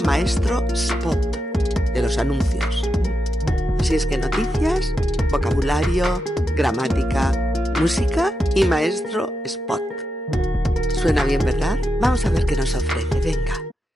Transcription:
0.00 synth keys A#3 A#4
0.04 808-style bass A#1, clean electric guitar F4, synth keys C#5, kick, closed hi-hat
0.10 synth keys F5
0.15 closed hi-hat
0.26 808-style bass A#1
0.36 808-style bass A#1, kick, closed hi-hat
0.47 clean electric guitar A#4, closed hi-hat
0.69 clean electric guitar F4, closed hi-hat
0.80 808-style bass B1, closed hi-hat
0.90 clean electric guitar F4, clap, closed hi-hat
1.01 closed hi-hat
1.12 808-style bass A#1, clean electric guitar G#4, kick, closed hi-hat
1.23 closed hi-hat
1.33 clean electric guitar A#4, closed hi-hat
1.55 808-style bass A#1, clean electric guitar G#4, kick, closed hi-hat
1.60 closed hi-hat
1.65 closed hi-hat
1.71 closed hi-hat
1.76 808-style bass A#1, clean electric guitar A#4, kick, closed hi-hat
1.86 closed hi-hat
1.97 clean electric guitar G#4
2.08 closed hi-hat
2.19 clean electric guitar A#4, closed hi-hat
2.40 808-style bass A#1, kick, open hi-hat
2.51 closed hi-hat
2.62 clap, closed hi-hat
2.72 closed hi-hat
2.83 clean electric guitar G#4, closed hi-hat
2.94 808-style bass A#1, kick, closed hi-hat
3.04 clean electric guitar A#4, closed hi-hat
3.26 closed hi-hat
3.33 closed hi-hat
3.40 synth keys D#3, closed hi-hat
3.46 808-style bass D#1, synth keys D#4 F#4, clean electric guitar F#4, kick, closed hi-hat
3.53 synth keys A#4
3.58 closed hi-hat
3.69 808-style bass D#1
3.79 808-style bass D#1, kick, closed hi-hat
3.90 clean electric guitar A#4, closed hi-hat
4.11 clean electric guitar F#4, closed hi-hat
4.23 closed hi-hat
4.33 clean electric guitar F#4, clap, closed hi-hat
4.44 closed hi-hat
4.54 808-style bass D#1, clean electric guitar G#4, kick, closed hi-hat
4.65 closed hi-hat
4.76 clean electric guitar A#4, closed hi-hat
4.97 808-style bass D#1, clean electric guitar G#4, kick, closed hi-hat
5.03 closed hi-hat
5.08 closed hi-hat
5.14 closed hi-hat
5.19 808-style bass D#1, clean electric guitar A#4, kick, closed hi-hat
5.29 closed hi-hat
5.40 808-style bass F#2, clean electric guitar G#4
5.51 808-style bass D#1, kick, closed hi-hat
5.62 clean electric guitar A#4, closed hi-hat
5.73 808-style bass D#2
5.83 808-style bass D#1, kick, clap, closed hi-hat
5.94 closed hi-hat
6.05 clap, closed hi-hat
6.15 closed hi-hat
6.26 clean electric guitar G#4, closed hi-hat
6.37 808-style bass D#2, kick, closed hi-hat
6.47 clean electric guitar A#4, closed hi-hat
6.69 closed hi-hat
6.74 closed hi-hat
6.80 closed hi-hat
6.84 synth keys A#3 A#4, closed hi-hat
6.90 808-style bass A#1, clean electric guitar F4, synth keys C#5, kick, closed hi-hat
6.96 synth keys F5
7.01 closed hi-hat
7.12 808-style bass A#1
7.22 808-style bass A#1, kick, closed hi-hat
7.33 clean electric guitar A#4, closed hi-hat
7.55 clean electric guitar F4, closed hi-hat
7.65 808-style bass B1, closed hi-hat
7.76 clean electric guitar F4, clap, closed hi-hat
7.87 closed hi-hat
7.97 808-style bass A#1, clean electric guitar G#4, kick, closed hi-hat
8.08 closed hi-hat
8.19 clean electric guitar A#4, closed hi-hat
8.40 808-style bass A#1, clean electric guitar G#4, kick, closed hi-hat
8.46 closed hi-hat
8.51 closed hi-hat
8.56 closed hi-hat
8.62 clean electric guitar A#4, kick, snare
8.83 clean electric guitar G#4
9.05 clean electric guitar A#4
9.69 clean electric guitar G#4
9.90 clean electric guitar A#4
10.28 synth keys D#3 D#4
10.33 808-style bass D#1, clean electric guitar F#4, synth keys F#4, kick, closed hi-hat
10.39 synth keys A#4
10.44 closed hi-hat
10.55 808-style bass D#1
10.65 808-style bass D#1, kick, closed hi-hat
10.76 clean electric guitar A#4, closed hi-hat
10.83 closed hi-hat
10.90 closed hi-hat
10.97 clean electric guitar F#4, closed hi-hat
11.08 808-style bass D#1, kick, closed hi-hat
11.19 clean electric guitar F#4, clap, closed hi-hat
11.29 closed hi-hat
11.40 808-style bass D#1, clean electric guitar G#4, kick, closed hi-hat
11.51 closed hi-hat
11.61 clean electric guitar A#4, closed hi-hat
11.83 clean electric guitar G#4, closed hi-hat
12.05 808-style bass D#1, clean electric guitar A#4, kick, closed hi-hat
12.15 closed hi-hat
12.26 808-style bass D#1, clean electric guitar G#4, kick
12.36 808-style bass D#1, kick, closed hi-hat
12.47 clean electric guitar A#4, closed hi-hat
12.55 closed hi-hat
12.62 closed hi-hat
12.69 open hi-hat
12.80 808-style bass D#2, closed hi-hat
12.90 clap, closed hi-hat
13.01 closed hi-hat
13.11 808-style bass D#1, clean electric guitar G#4, kick, closed hi-hat
13.22 closed hi-hat
13.33 clean electric guitar A#4, closed hi-hat
13.55 closed hi-hat

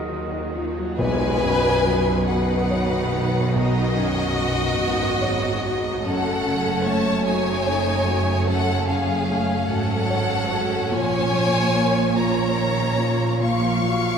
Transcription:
Already playing: double bass section D#2, grand piano D#2 F#3 F#4 G#4 D#5 F5, cello section D#3, french horn section F#3 D#4, violin section F#4, clarinet F#4, flute A#4, oboe D#5
0.07 viola section F3 D#4, violin section F#4, grand piano F#4
0.30 viola section F#3 F#4, violin section F4, grand piano D#5
0.53 viola section F3 D#4, grand piano F4, violin section F#4
0.76 viola section F#3 F#4, grand piano F#3, violin section F4
0.98 grand piano B1, double bass section B1, timpani B2, cello section B2, viola section G#3 B3, violin section B4 G#5, tam-tam
1.42 grand piano F#2, viola section F#3
1.85 viola section F3, grand piano F#3
2.28 viola section D#3 D#4, grand piano F#4, violin section B4 F#5
2.70 grand piano C#5
3.13 grand piano F#4
3.54 grand piano B1, viola section D#4, violin section F#4 D#5
3.96 grand piano F#2, viola section C#4
4.37 grand piano F#3, viola section B3
4.79 double bass section G#1, cello section G#2, viola section D#3, grand piano F#4
5.21 viola section F#3, grand piano C#5
5.62 viola section F#3, grand piano F#4
6.03 double bass section F#1, cello section F#2, grand piano F#2, viola section A3 C#4, violin section A4 F#5
6.46 grand piano C#3
6.84 grand piano A3, violin section C#5 A5
7.25 viola section D#4, grand piano F#4, violin section C#5 G#5
7.67 grand piano C#5
8.07 grand piano F#4
8.46 grand piano F#2, viola section C#4, violin section A4 F#5
8.88 grand piano C#3, violin section G#4 F5
9.29 grand piano A3
9.69 double bass section G#1, cello section G#2, viola section F#3, grand piano F#4, violin section A4 F#5
10.10 grand piano C#5
10.50 grand piano F#4
10.91 double bass section A#1, grand piano A#2, cello section A#2, viola section F3, violin section C#5 G#5
11.33 grand piano F3
11.75 grand piano A#3
12.16 viola section F3 C#4, grand piano F4, violin section C#5 A#5
12.57 viola section D#3, grand piano C#5
12.99 viola section F3, grand piano F4
13.40 grand piano A#2, viola section F3 F4, violin section F5 C#6
13.81 grand piano F3, viola section F#3

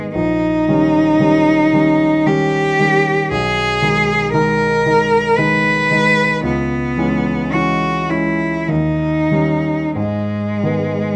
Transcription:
Already playing: grand piano D#3 G#3 B3, cello G#3
0.14 grand piano A#1, cello D#4
0.68 grand piano D#3 G3 C#4
1.20 grand piano D#3 G3 C#4
1.73 grand piano D#3 G3 C#4
2.26 grand piano D#3 G3 C#4, cello G4
2.79 grand piano D#3 G3 C#4
3.31 grand piano B1, cello G#4
3.82 grand piano D#3 G#3 D#4
4.33 grand piano D#3 G#3 D#4, cello A#4
4.86 grand piano D#3 G#3 D#4
5.38 grand piano D#3 G#3 D#4, cello B4
5.91 grand piano D#3 G#3 D#4
6.43 grand piano C#2, cello B3
6.98 grand piano E3 G#3 C#4
7.53 grand piano E3 G#3 C#4, cello F#4
8.09 grand piano E3 G#3 C#4, cello E4
8.68 grand piano D#2, cello D#4
9.31 grand piano D#3 G3 C#4
9.95 grand piano G#2, cello G#3
10.63 grand piano D#3 G#3 B3

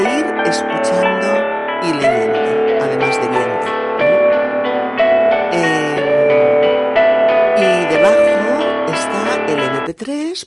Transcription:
Already playing: clean electric guitar D4
0.04 fingered electric bass D1, clean electric guitar A2 F#5, vibraphone D5
0.37 clean electric guitar D4 G5
0.70 clean electric guitar A3, vibraphone C#5
1.03 clean electric guitar E4 A5
1.36 clean electric guitar D4, vibraphone D5
1.68 clean electric guitar E4
2.02 fingered electric bass D1, clean electric guitar D2 F#5, vibraphone A4, kick, closed hi-hat
2.35 clean electric guitar D3, closed hi-hat
2.67 clean electric guitar A2, vibraphone B4, closed hi-hat
2.75 clean electric guitar E5
3.00 clean electric guitar A3 G5, kick, closed hi-hat
3.33 clean electric guitar D3 A5, vibraphone B4, closed hi-hat
3.66 clean electric guitar A3, closed hi-hat
3.99 fingered electric bass D1, clean electric guitar B2 D5, vibraphone C#6, kick, closed hi-hat
4.32 clean electric guitar D4, closed hi-hat
4.65 clean electric guitar B3, vibraphone B4, closed hi-hat
4.98 clean electric guitar F#4 E5, kick, closed hi-hat
5.31 clean electric guitar D4 F#5, vibraphone D5, closed hi-hat
5.63 clean electric guitar F#4, closed hi-hat
5.96 fingered electric bass D1, clean electric guitar G2 D5, vibraphone A4, kick, closed hi-hat
6.30 clean electric guitar B3, closed hi-hat
6.62 clean electric guitar G3, vibraphone B4, closed hi-hat
6.95 clean electric guitar D4 E5, kick, closed hi-hat
7.28 clean electric guitar B3, vibraphone B4, closed hi-hat
7.62 clean electric guitar D4, closed hi-hat
7.94 fingered electric bass D1, clean electric guitar A2 D5, vibraphone D5, kick, closed hi-hat
8.27 clean electric guitar D4, closed hi-hat
8.60 clean electric guitar A3, vibraphone C#6, closed hi-hat
8.93 clean electric guitar E4, kick, closed hi-hat
9.26 clean electric guitar D4, vibraphone D5, closed hi-hat
9.58 clean electric guitar E4, closed hi-hat

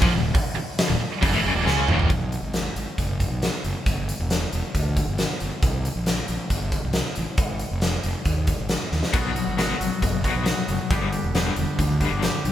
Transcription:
0.01 fingered electric bass A#1, overdriven electric guitar A#2 F3, kick
0.12 fingered electric bass D#1, overdriven electric guitar D#2 A#2
0.34 muted overdriven electric guitar stroke, muted distorted electric guitar stroke, muted fingered electric bass stroke, kick, open hi-hat
0.55 muted distorted electric guitar stroke, muted overdriven electric guitar stroke, muted fingered electric bass stroke
0.78 snare, open hi-hat
0.89 fingered electric bass D#1, overdriven electric guitar D#2 A#2
1.00 muted overdriven electric guitar stroke, muted distorted electric guitar stroke, muted fingered electric bass stroke
1.22 fingered electric bass F#1, overdriven electric guitar F#2 C#3, kick, open hi-hat
1.32 fingered electric bass A1, overdriven electric guitar A2 E3
1.43 fingered electric bass F#1, overdriven electric guitar F#2 C#3
1.54 fingered electric bass D#1, overdriven electric guitar D#2 A#2
1.65 fingered electric bass C#2, overdriven electric guitar C#3 G#3 C#4, snare
1.87 fingered electric bass D#1, overdriven electric guitar D#2 A#2 D#3, mid tom
1.99 floor tom
2.10 fingered electric bass B1, kick, closed hi-hat
2.32 closed hi-hat
2.43 fingered electric bass G#1
2.54 snare, closed hi-hat
2.76 fingered electric bass G#1, closed hi-hat
2.98 fingered electric bass F#1, kick, closed hi-hat
3.20 kick, closed hi-hat
3.30 fingered electric bass B1
3.42 snare, closed hi-hat
3.64 fingered electric bass F#1, closed hi-hat
3.86 fingered electric bass G1, kick, closed hi-hat
4.09 closed hi-hat
4.20 fingered electric bass E1
4.30 snare, closed hi-hat
4.53 fingered electric bass E1, closed hi-hat
4.74 fingered electric bass D2, kick, closed hi-hat
4.97 kick, closed hi-hat
5.07 fingered electric bass G1
5.18 snare, closed hi-hat
5.40 fingered electric bass G1, closed hi-hat
5.62 fingered electric bass C2, kick, closed hi-hat
5.85 closed hi-hat
5.96 fingered electric bass A#1
6.06 snare, closed hi-hat
6.28 fingered electric bass A#1, closed hi-hat
6.50 fingered electric bass G1, kick, closed hi-hat
6.72 kick, closed hi-hat
6.84 fingered electric bass C2
6.93 snare, closed hi-hat
7.15 fingered electric bass A1, closed hi-hat
7.38 fingered electric bass G#1, kick, closed hi-hat
7.59 closed hi-hat
7.71 fingered electric bass F1
7.82 snare, closed hi-hat
8.03 fingered electric bass F1, closed hi-hat
8.25 fingered electric bass D#2, kick, closed hi-hat
8.47 kick, closed hi-hat
8.59 fingered electric bass G#1
8.69 snare, closed hi-hat
8.92 fingered electric bass D#2, snare
9.03 snare
9.13 fingered electric bass B1, overdriven electric guitar B2 F#3 B3, clean electric guitar B2 F#3 B3 D#4 F#4, kick, closed hi-hat, crash
9.35 overdriven electric guitar B2 F#3, clean electric guitar B3 D#4 F#4, closed hi-hat
9.47 fingered electric bass G#1
9.57 overdriven electric guitar B2 F#3 B3, clean electric guitar B2 F#3 B3 D#4 F#4, snare, closed hi-hat
9.80 fingered electric bass G#1, overdriven electric guitar B2 F#3, clean electric guitar B3 D#4 F#4, closed hi-hat
10.02 fingered electric bass F#1, overdriven electric guitar B2 F#3, kick, closed hi-hat
10.24 overdriven electric guitar B2 F#3 B3, clean electric guitar B3 D#4 F#4, kick, closed hi-hat
10.35 fingered electric bass B1
10.46 overdriven electric guitar B2 F#3, clean electric guitar F#3 B3 D#4 F#4, snare, closed hi-hat
10.68 fingered electric bass F#1, overdriven electric guitar B2 F#3, closed hi-hat
10.90 fingered electric bass G1, clean electric guitar G2 D3 G3 B3 D4 G4, overdriven electric guitar G2 D3 G3, kick, closed hi-hat
11.12 overdriven electric guitar G2 D3, clean electric guitar G3 B3 D4 G4, closed hi-hat
11.24 fingered electric bass E1
11.35 clean electric guitar G2 D3 G3 B3 D4 G4, overdriven electric guitar G2 D3 G3, snare, closed hi-hat
11.56 fingered electric bass E1, overdriven electric guitar G2 D3, clean electric guitar G3 B3 D4 G4, closed hi-hat
11.79 fingered electric bass D2, overdriven electric guitar G2 D3, kick, closed hi-hat
12.00 overdriven electric guitar G2 D3 G3, clean electric guitar G3 B3 D4 G4, kick, closed hi-hat
12.12 fingered electric bass G1
12.22 overdriven electric guitar G2 D3, clean electric guitar G3 B3 D4 G4, snare, closed hi-hat
12.45 fingered electric bass B1, overdriven electric guitar G2 D3, closed hi-hat

